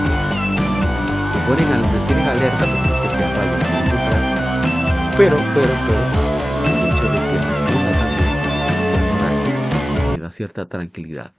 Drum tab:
CC |--------|--------|--------|x-------|
RD |xxxxxxxx|xxxxxxxx|xxxxxxxx|-xxxxxxx|
SD |--o---o-|--o---oo|--o---oo|--o---o-|
BD |o--o---o|o--o---o|o--o---o|o--o---o|

CC |--------|
RD |xxxxxxxx|
SD |--o---oo|
BD |o--o---o|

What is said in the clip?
me ponen al, me tienen alerta porque no sé qué rayos me voy a encontrar. Pero, pero, pero, el hecho de que responda también el, el personaje me da cierta tranquilidad.